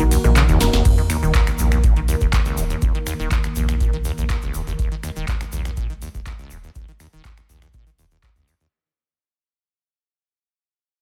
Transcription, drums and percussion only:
0.11 open hi-hat loud
0.11 ride medium
0.11 shaker loud
0.24 cross-stick medium
0.24 closed hi-hat soft
0.24 shaker soft
0.36 clap loud
0.36 closed hi-hat loud
0.36 shaker medium
0.49 closed hi-hat soft
0.49 shaker soft
0.61 snare medium
0.61 open hi-hat medium
0.61 ride medium
0.61 shaker medium
0.73 snare medium
0.73 closed hi-hat soft
0.73 shaker soft
0.85 kick loud
0.85 closed hi-hat medium
0.85 crash medium
0.85 shaker medium
0.98 closed hi-hat soft
1.10 finger snap medium
1.10 open hi-hat loud
1.10 shaker medium
1.23 closed hi-hat soft
1.23 shaker soft
1.34 kick loud
1.34 clap loud
1.34 closed hi-hat medium
1.34 shaker soft
1.47 finger snap medium
1.47 closed hi-hat soft
1.47 shaker soft
1.59 open hi-hat medium
1.59 shaker medium
1.71 finger snap medium
1.71 closed hi-hat soft
1.71 shaker soft
1.84 kick loud
1.84 closed hi-hat loud
1.84 shaker soft
1.96 closed hi-hat soft
2.08 open hi-hat loud
2.08 shaker medium
2.21 kick medium
2.21 closed hi-hat soft
2.21 shaker soft
2.33 kick loud
2.33 clap loud
2.33 closed hi-hat medium
2.33 shaker medium
2.46 closed hi-hat soft
2.46 shaker soft
2.57 open hi-hat medium
2.57 shaker medium
2.70 closed hi-hat soft
2.70 shaker soft
2.82 kick loud
2.82 closed hi-hat medium
2.82 shaker medium
2.95 closed hi-hat soft
3.07 finger snap medium
3.07 open hi-hat loud
3.07 shaker medium
3.19 closed hi-hat soft
3.19 shaker soft
3.31 kick loud
3.31 clap loud
3.31 closed hi-hat medium
3.31 shaker medium
3.44 finger snap medium
3.44 closed hi-hat soft
3.44 shaker soft
3.56 open hi-hat loud
3.56 shaker medium
3.69 finger snap medium
3.69 closed hi-hat soft
3.69 shaker soft
3.80 kick loud
3.80 closed hi-hat medium
3.80 shaker soft
3.93 closed hi-hat soft
4.05 open hi-hat loud
4.05 shaker medium
4.18 closed hi-hat soft
4.18 shaker soft
4.29 kick loud
4.29 clap loud
4.29 closed hi-hat medium
4.29 shaker medium
4.42 closed hi-hat soft
4.42 shaker soft
4.54 open hi-hat medium
4.54 shaker medium
4.67 closed hi-hat soft
4.67 shaker soft
4.79 kick loud
4.79 closed hi-hat medium
4.79 shaker soft
4.92 closed hi-hat soft
5.03 finger snap medium
5.03 open hi-hat loud
5.03 shaker medium
5.16 closed hi-hat soft
5.16 shaker soft
5.28 kick loud
5.28 clap loud
5.28 closed hi-hat medium
5.28 shaker soft
5.41 finger snap medium
5.41 closed hi-hat soft
5.41 shaker soft
5.52 open hi-hat medium
5.52 shaker medium
5.65 finger snap medium
5.65 closed hi-hat soft
5.65 shaker soft
5.77 kick loud
5.77 closed hi-hat medium
5.77 shaker soft
5.90 closed hi-hat soft
6.02 open hi-hat loud
6.02 shaker medium
6.14 kick medium
6.14 closed hi-hat soft
6.14 shaker soft
6.26 kick loud
6.26 clap loud
6.26 closed hi-hat medium
6.26 shaker medium
6.39 closed hi-hat soft
6.39 shaker soft
6.50 open hi-hat medium
6.50 shaker medium
6.64 closed hi-hat soft
6.64 shaker soft
6.75 kick loud
6.75 closed hi-hat medium
6.75 shaker medium
6.88 closed hi-hat soft
7.00 finger snap medium
7.00 open hi-hat loud
7.00 shaker medium
7.13 closed hi-hat soft
7.13 shaker soft
7.25 kick loud
7.25 clap loud
7.25 closed hi-hat medium
7.25 shaker soft
7.37 finger snap medium
7.37 closed hi-hat soft
7.37 shaker soft
7.49 open hi-hat loud
7.49 shaker medium
7.62 finger snap medium
7.62 closed hi-hat soft
7.62 shaker soft
7.73 kick loud
7.73 closed hi-hat medium
7.73 shaker medium
7.87 closed hi-hat soft
7.87 shaker soft
7.98 open hi-hat loud
7.98 shaker medium
8.11 closed hi-hat soft
8.11 shaker soft
8.23 kick loud
8.23 clap loud
8.23 closed hi-hat medium
8.23 shaker soft
8.36 closed hi-hat soft
8.36 shaker soft
8.48 open hi-hat medium
8.48 shaker loud
8.60 closed hi-hat soft
8.60 shaker soft

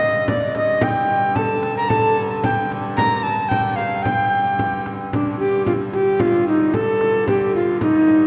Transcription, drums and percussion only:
0.28 frame drum medium
0.55 frame drum medium
0.81 frame drum medium
1.36 frame drum medium
1.63 frame drum medium
1.90 frame drum medium
2.44 frame drum medium
2.72 frame drum medium
2.98 frame drum medium
3.51 frame drum medium
3.78 frame drum medium
4.05 frame drum medium
4.33 frame drum soft
4.59 frame drum medium
4.86 frame drum medium
5.13 frame drum medium
5.40 frame drum soft
5.66 frame drum medium
5.93 frame drum medium
6.19 frame drum medium
6.47 frame drum soft
6.74 frame drum medium
7.01 frame drum medium
7.28 frame drum medium
7.54 frame drum soft
7.81 frame drum medium
8.08 frame drum medium

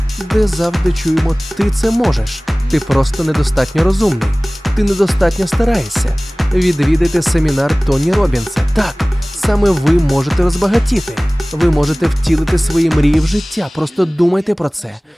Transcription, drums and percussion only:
0.09 open hi-hat loud
0.21 cross-stick medium
0.21 closed hi-hat medium
0.31 kick loud
0.31 clap loud
0.31 closed hi-hat loud
0.42 closed hi-hat medium
0.53 cross-stick medium
0.53 open hi-hat loud
0.64 closed hi-hat medium
0.75 kick loud
0.75 clap loud
0.75 closed hi-hat medium
0.86 cross-stick medium
0.86 closed hi-hat medium
0.96 open hi-hat medium
1.08 closed hi-hat medium
1.18 kick loud
1.18 cross-stick medium
1.18 clap loud
1.18 closed hi-hat loud
1.29 closed hi-hat medium
1.40 open hi-hat loud
1.51 cross-stick medium
1.51 closed hi-hat medium
1.61 kick loud
1.61 clap loud
1.61 closed hi-hat loud
1.73 closed hi-hat medium
1.83 cross-stick medium
1.83 open hi-hat loud
1.95 closed hi-hat medium
2.05 kick loud
2.05 clap loud
2.05 closed hi-hat loud
2.16 cross-stick medium
2.16 closed hi-hat medium
2.27 open hi-hat loud
2.38 closed hi-hat medium
2.48 kick loud
2.48 cross-stick medium
2.48 clap loud
2.48 closed hi-hat loud
2.60 closed hi-hat medium
2.70 open hi-hat loud
2.81 cross-stick medium
2.81 closed hi-hat medium
2.92 kick loud
2.92 clap loud
2.92 closed hi-hat loud
3.03 closed hi-hat medium
3.14 cross-stick medium
3.14 open hi-hat loud
3.25 closed hi-hat medium
3.35 kick loud
3.35 clap loud
3.35 closed hi-hat medium
3.47 cross-stick medium
3.47 closed hi-hat medium
3.57 open hi-hat loud
3.68 closed hi-hat medium
3.79 kick loud
3.79 cross-stick medium
3.79 clap loud
3.79 closed hi-hat medium
3.90 closed hi-hat medium
4.00 open hi-hat loud
4.12 cross-stick medium
4.12 closed hi-hat medium
4.22 kick loud
4.22 clap loud
4.22 closed hi-hat medium
4.33 closed hi-hat medium
4.44 cross-stick medium
4.44 open hi-hat loud
4.55 closed hi-hat medium
4.66 kick loud
4.66 clap loud
4.66 closed hi-hat loud
4.77 cross-stick medium
4.77 closed hi-hat soft
4.87 open hi-hat loud
4.99 closed hi-hat medium
5.09 kick loud
5.09 cross-stick medium
5.09 clap loud
5.09 closed hi-hat medium
5.21 closed hi-hat soft
5.31 open hi-hat medium
5.42 cross-stick medium
5.42 closed hi-hat medium
5.53 kick loud
5.53 clap loud
5.53 closed hi-hat medium
5.64 closed hi-hat medium
5.75 cross-stick medium
5.75 open hi-hat loud
5.86 closed hi-hat medium
5.96 kick loud
5.96 clap loud
5.96 closed hi-hat medium
6.08 cross-stick medium
6.08 closed hi-hat soft
6.18 open hi-hat loud
6.29 closed hi-hat soft
6.40 kick loud
6.40 clap loud
6.40 closed hi-hat medium
6.51 cross-stick medium
6.51 closed hi-hat soft
6.62 open hi-hat loud
6.73 closed hi-hat soft
6.83 kick loud
6.83 cross-stick medium
6.83 clap loud
6.83 closed hi-hat medium
6.95 closed hi-hat soft
7.05 open hi-hat loud
7.16 cross-stick medium
7.16 closed hi-hat medium
7.27 kick loud
7.27 clap loud
7.27 closed hi-hat medium
7.38 closed hi-hat soft
7.48 cross-stick medium
7.48 open hi-hat loud
7.60 closed hi-hat soft
7.70 kick loud
7.70 clap loud
7.70 closed hi-hat medium
7.81 cross-stick medium
7.81 closed hi-hat medium
7.92 open hi-hat medium
8.03 closed hi-hat medium
8.14 kick loud
8.14 cross-stick medium
8.14 clap loud
8.14 closed hi-hat medium
8.25 closed hi-hat soft
8.35 open hi-hat loud
8.47 cross-stick medium
8.47 closed hi-hat soft
8.57 kick loud
8.57 clap loud
8.57 closed hi-hat medium
8.68 closed hi-hat soft
8.79 cross-stick medium
8.79 open hi-hat medium
8.90 closed hi-hat soft
9.01 kick loud
9.01 clap loud
9.01 closed hi-hat medium
9.12 cross-stick medium
9.12 closed hi-hat soft
9.22 open hi-hat loud
9.34 closed hi-hat medium
9.44 kick loud
9.44 cross-stick medium
9.44 clap loud
9.44 closed hi-hat medium
9.55 closed hi-hat soft
9.66 open hi-hat medium
9.77 cross-stick medium
9.77 closed hi-hat medium
9.87 kick loud
9.87 clap loud
9.87 closed hi-hat medium
9.99 closed hi-hat medium
10.09 cross-stick medium
10.09 open hi-hat loud
10.21 closed hi-hat medium
10.31 kick loud
10.31 clap loud
10.31 closed hi-hat medium
10.42 cross-stick medium
10.42 closed hi-hat soft
10.53 open hi-hat medium
10.64 closed hi-hat medium
10.74 kick loud
10.74 cross-stick medium
10.74 clap loud
10.74 closed hi-hat medium
10.86 closed hi-hat medium
10.96 open hi-hat loud
11.08 cross-stick medium
11.08 closed hi-hat medium
11.18 kick loud
11.18 clap loud
11.18 closed hi-hat medium
11.29 closed hi-hat medium
11.40 cross-stick medium
11.40 open hi-hat medium
11.51 closed hi-hat medium
11.61 kick loud
11.61 clap loud
11.61 closed hi-hat medium
11.73 cross-stick medium
11.73 closed hi-hat medium
11.83 open hi-hat loud
11.94 closed hi-hat medium
12.05 kick loud
12.05 cross-stick medium
12.05 clap loud
12.05 closed hi-hat medium
12.16 closed hi-hat medium
12.27 kick medium
12.27 open hi-hat medium
12.38 cross-stick medium
12.38 closed hi-hat medium
12.48 kick loud
12.48 clap loud
12.48 closed hi-hat loud
12.60 closed hi-hat medium
12.70 cross-stick medium
12.70 open hi-hat loud
12.81 closed hi-hat medium
12.92 kick loud
12.92 clap loud
12.92 closed hi-hat medium
13.03 cross-stick medium
13.03 closed hi-hat medium
13.14 kick loud
13.14 crash medium

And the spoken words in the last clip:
де завжди чуємо ти це можеш, ти просто недостатньо розумний, ти недостатньо стараєшся. Відвідайте семінар Тоні Робінса. Так, саме ви можете розбагатіти. Ви можете втілити свої мрії в життя. Просто думайте про це.